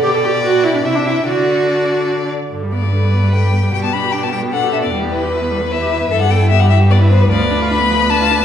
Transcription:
0.03 0.86 B2 medium
0.03 0.13 G4 medium
0.03 0.86 D5 medium
0.03 0.81 G5 medium
0.14 0.18 A4 medium
0.24 0.32 G4 medium
0.44 0.65 F#4 medium
0.64 0.74 E4 medium
0.74 0.79 D4 medium
0.84 1.26 C3 medium
0.84 0.97 E4 medium
0.84 1.27 E5 soft
0.84 1.29 G5 soft
0.95 1.07 D4 medium
1.05 1.26 E4 medium
1.27 2.30 D3 medium
1.27 2.09 F#4 medium
1.27 2.30 D5 soft
1.27 2.33 D5 soft
2.53 3.69 G2 soft
2.53 2.64 D3 soft
2.63 2.74 G3 soft
2.73 2.84 B3 soft
2.73 3.30 D5 soft
2.83 2.94 G3 soft
2.93 3.05 D3 soft
2.93 3.69 B4 soft
3.03 3.15 G3 soft
3.14 3.25 B3 soft
3.24 3.35 G3 soft
3.34 3.45 D3 soft
3.34 3.73 G5 medium
3.43 3.55 G3 soft
3.53 3.65 B3 soft
3.63 3.73 G3 soft
3.73 4.90 B2 soft
3.73 3.85 G3 soft
3.73 4.54 G4 soft
3.73 3.83 G5 medium
3.84 3.96 B3 soft
3.84 3.95 A5 medium
3.93 4.05 D4 soft
3.93 4.14 B5 medium
4.04 4.15 G4 soft
4.12 4.25 D4 soft
4.12 4.25 G5 medium
4.23 4.34 B3 soft
4.23 4.32 A5 medium
4.32 4.44 G3 soft
4.32 4.40 G5 medium
4.43 4.55 B3 soft
4.53 4.64 D4 soft
4.53 4.92 A4 soft
4.53 4.72 F#5 medium
4.63 4.74 G4 soft
4.73 4.85 D4 soft
4.73 4.77 E5 medium
4.83 4.93 B3 soft
4.83 4.92 D5 soft
4.92 6.09 E2 medium
4.92 5.04 G3 soft
4.92 5.31 G4 soft
5.03 5.14 B3 soft
5.12 5.24 E4 soft
5.12 5.73 B4 medium
5.23 5.34 G4 soft
5.32 5.43 E4 soft
5.32 6.13 B4 soft
5.42 5.53 B3 soft
5.51 5.63 G3 soft
5.61 5.73 B3 soft
5.71 5.83 E4 soft
5.71 6.10 E5 medium
5.81 5.93 G4 soft
5.91 6.03 E4 soft
6.01 6.11 B3 soft
6.11 7.28 G2 medium
6.11 6.23 E3 soft
6.11 6.51 A4 medium
6.11 6.20 E5 medium
6.21 6.32 G3 soft
6.21 6.32 F#5 medium
6.31 6.42 B3 soft
6.31 6.50 G5 medium
6.41 6.53 E4 soft
6.50 6.62 B3 soft
6.50 6.92 G4 medium
6.50 6.61 E5 medium
6.60 6.73 G3 soft
6.60 6.69 F#5 medium
6.70 6.82 E3 soft
6.70 6.78 E5 medium
6.81 6.92 G3 soft
6.90 7.02 B3 medium
6.90 7.29 B4 medium
6.90 6.99 D5 medium
7.00 7.12 E4 soft
7.10 7.22 B3 soft
7.10 7.23 C5 medium
7.20 7.30 G3 soft
7.20 7.30 B4 medium
7.30 8.45 D2 medium
7.30 7.42 F3 soft
7.30 8.45 B4 medium
7.30 7.69 D5 medium
7.41 7.53 B3 soft
7.51 7.63 D4 soft
7.61 7.72 F4 soft
7.70 7.82 D4 soft
7.70 8.11 B5 medium
7.81 7.92 B3 soft
7.90 8.03 F3 medium
8.01 8.12 B3 soft
8.10 8.22 D4 medium
8.10 8.45 A5 medium
8.21 8.32 F4 medium
8.31 8.42 D4 medium
8.40 8.45 B3 medium

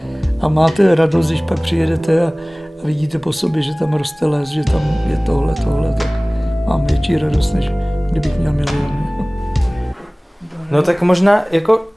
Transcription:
0.00 0.26 C2 medium
0.00 1.95 C3 medium
0.00 1.96 C4 medium
0.00 1.97 E4 medium
0.00 1.10 B4 medium
0.00 1.12 D5 medium
0.23 0.64 D2 medium
0.23 kick medium
0.23 closed hi-hat soft
0.67 0.77 E2 soft
0.67 cross-stick loud
0.67 closed hi-hat medium
1.12 1.98 E2 medium
1.12 1.34 D5 soft
1.12 1.34 B5 medium
1.12 closed hi-hat soft
1.34 1.56 C5 medium
1.34 1.55 A5 medium
1.57 1.78 B4 medium
1.57 1.78 G5 medium
1.57 closed hi-hat soft
1.80 2.01 G4 soft
1.80 2.21 E5 medium
1.98 4.62 E3 medium
1.98 4.63 E4 medium
2.02 2.08 G4 soft
2.02 4.65 B4 medium
2.08 4.68 G#4 medium
2.08 4.67 D5 medium
3.35 4.26 G#5 medium
4.24 5.58 G5 loud
4.64 5.53 A1 loud
4.64 7.30 E3 medium
4.64 7.28 A3 medium
4.64 7.31 A3 medium
4.64 7.31 C4 medium
4.64 7.31 G4 medium
4.64 kick medium
4.64 closed hi-hat medium
4.64 crash medium
4.69 7.31 G4 medium
4.69 7.32 B4 medium
4.74 7.33 C5 medium
5.56 6.87 A1 medium
5.56 6.01 E5 loud
5.56 closed hi-hat medium
6.00 6.92 E5 loud
6.00 clap loud
6.00 closed hi-hat medium
6.89 7.30 F#1 medium
6.89 8.25 F5 loud
6.89 kick medium
6.89 closed hi-hat medium
7.30 9.94 G3 medium
7.30 9.94 D4 medium
7.30 kick loud
7.30 closed hi-hat medium
7.35 8.19 G1 loud
7.35 9.94 G3 medium
7.35 9.94 F4 medium
7.35 9.94 A4 medium
7.35 9.94 B4 medium
7.41 9.94 B4 medium
8.23 8.64 E1 medium
8.23 8.68 D5 loud
8.23 closed hi-hat medium
8.67 9.58 F1 loud
8.67 9.59 A5 loud
8.67 clap loud
8.67 closed hi-hat medium
9.56 9.94 B1 medium
9.56 9.94 G5 loud
9.56 kick medium
9.56 closed hi-hat medium

